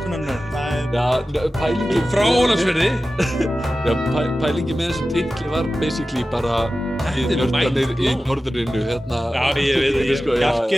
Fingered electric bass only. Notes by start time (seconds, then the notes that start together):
Already playing: G1
0.29 A1
0.71 B1
1.12 F#1
1.54 G1
1.97 B1
2.39 G1
2.80 B1
3.23 C2
3.64 D2
4.06 C2
4.47 E2
4.90 F1
5.32 A1
5.74 G1
6.16 F#1
6.58 G1
7.00 D2
7.42 B1
7.84 B1
8.25 C2
8.68 B1
8.91 A1
9.10 E2
9.52 C2
9.75 F#1
9.94 G1
10.37 A1